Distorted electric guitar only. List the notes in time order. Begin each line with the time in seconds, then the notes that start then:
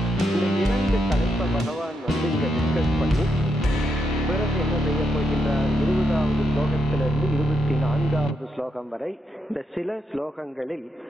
Already playing: A#2 F3 A#3
0.17 G3 D4 G4
1.10 A#2 F3 A#3
2.08 D#3 A#3 D#4
3.10 D2 A2 D3
3.61 D2 A2
3.66 D3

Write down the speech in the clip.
இந்த இரண்டு தலைப்பை பகவான் வந்து இங்க டிஸ்கஸ் பண்ணி பிறகு என்ன செய்ய போகின்றார்? இருபதாவது ஸ்லோகத்திலிருந்து இருபத்தி நான்காவது ஸ்லோகம் வரை இந்த சில ஸ்லோகங்களில்